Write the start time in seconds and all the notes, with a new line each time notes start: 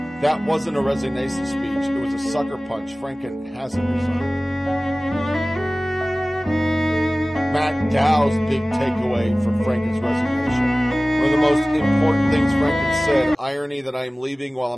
Already playing: E2 F#3 B3 D4
0.31 G#3
0.79 D2 C#4
1.28 F#3
1.76 C#4
2.25 A3
2.74 C#4
3.24 A3
3.73 F#1 B3
4.20 C#4 G#4
4.66 C#5 F#5
5.11 F#1 D4
5.34 E4
5.56 F#4 G#4
6.01 E5 F#5
6.45 F#1 D#4
6.90 A4
7.35 C#4 E5 F#5
7.80 F#1 A3
8.25 B4
8.71 B3 E5 A5
8.95 A3
9.15 F#1 G#3
9.60 A3 B4
10.03 B3 E5 A5
10.25 C#4
10.47 B1 B3
10.91 D#4 B4
11.36 F#5 B5
11.80 G#1 C#4
12.24 D#2
12.68 E4 B4
13.11 D#4 D#5